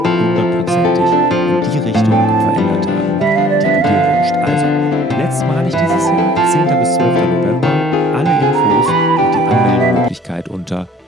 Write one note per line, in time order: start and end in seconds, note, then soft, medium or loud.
0.04 0.65 F3 medium
0.04 0.31 C4 soft
0.04 0.31 E4 medium
0.04 0.32 A4 medium
0.35 0.65 C4 medium
0.35 0.66 E4 medium
0.35 0.66 A4 medium
0.67 1.28 C3 medium
0.67 1.21 F3 medium
0.67 0.87 F5 medium
0.84 1.10 C4 medium
0.84 1.11 E4 medium
0.84 1.11 A4 medium
0.84 0.98 G5 medium
0.99 1.28 A5 medium
1.12 1.56 C4 medium
1.12 1.56 D4 medium
1.12 1.56 A4 medium
1.30 1.91 F3 medium
1.61 2.04 C4 medium
1.61 2.05 D4 soft
1.61 2.05 A4 medium
1.94 2.48 A2 medium
1.94 2.54 F3 soft
1.94 2.01 F5 medium
2.11 2.53 C4 medium
2.11 2.53 D4 medium
2.11 2.53 A4 medium
2.11 2.26 G5 medium
2.25 2.57 A5 medium
2.57 3.17 G2 medium
2.57 2.84 F3 medium
2.57 3.11 G3 medium
2.57 2.84 B3 soft
2.57 2.84 D4 medium
2.87 3.18 F3 medium
2.87 3.18 B3 soft
2.87 3.18 D4 medium
3.20 3.80 D3 medium
3.20 3.75 G3 medium
3.20 3.37 E5 medium
3.36 3.63 F3 medium
3.36 3.64 B3 medium
3.36 3.64 D4 medium
3.36 3.49 F5 medium
3.49 3.66 D5 medium
3.64 3.77 F3 medium
3.64 3.77 B3 medium
3.64 3.78 D4 medium
3.64 3.83 E5 medium
3.82 4.44 G2 medium
3.82 4.11 D3 medium
3.82 4.10 F3 soft
3.82 4.10 B3 soft
3.82 4.10 D4 medium
3.82 4.77 F5 medium
4.13 4.56 F3 medium
4.13 4.57 B3 soft
4.13 4.57 D4 medium
4.47 5.07 D3 medium
4.63 4.89 F3 medium
4.63 4.90 B3 medium
4.63 4.90 D4 medium
4.91 5.35 G3 medium
4.91 5.35 C4 medium
4.91 5.35 E4 medium
5.10 5.70 C3 medium
5.40 5.71 G3 soft
5.40 5.71 C4 medium
5.40 5.71 E4 medium
5.73 6.33 G2 medium
5.73 6.27 E3 medium
5.73 5.88 E5 medium
5.89 6.16 G3 medium
5.89 6.16 C4 medium
5.89 6.16 E4 medium
5.89 5.95 F5 medium
6.04 6.33 G5 medium
6.04 6.08 A5 medium
6.18 6.61 C4 medium
6.18 6.61 E4 medium
6.18 6.62 A4 medium
6.36 6.96 F3 medium
6.36 6.65 A5 loud
6.66 7.09 C4 medium
6.66 7.09 A4 medium
6.66 7.26 F5 medium
6.99 7.59 C3 medium
6.99 7.53 F3 medium
7.15 7.57 C4 medium
7.15 7.57 E4 medium
7.15 7.58 A4 medium
7.62 8.22 D#3 medium
7.62 7.81 C4 medium
7.62 7.81 F4 medium
7.62 7.81 G#4 medium
7.92 8.22 C4 medium
7.92 8.23 F4 soft
7.92 8.23 G#4 soft
8.24 8.79 D3 medium
8.24 8.39 G5 medium
8.42 8.68 C4 medium
8.42 8.68 F4 medium
8.42 8.68 G#4 medium
8.42 8.53 G#5 medium
8.54 8.88 A#5 medium
8.70 9.13 B3 medium
8.70 9.14 D4 medium
8.70 9.14 G4 medium
8.86 9.48 E3 medium
8.86 8.91 C#6 medium
8.90 9.19 B5 loud
9.17 9.61 B3 medium
9.17 9.61 D4 medium
9.17 9.61 G4 medium
9.17 9.35 G5 loud
9.34 9.52 G5 loud
9.34 9.38 A5 medium
9.51 10.08 B2 medium
9.51 9.55 F#5 medium
9.51 9.79 G5 loud
9.67 9.94 B3 medium
9.67 9.94 D4 medium
9.67 9.94 G4 medium
9.79 9.93 E5 medium
9.94 10.08 C4 medium
9.94 10.08 A4 medium
9.94 10.08 F5 medium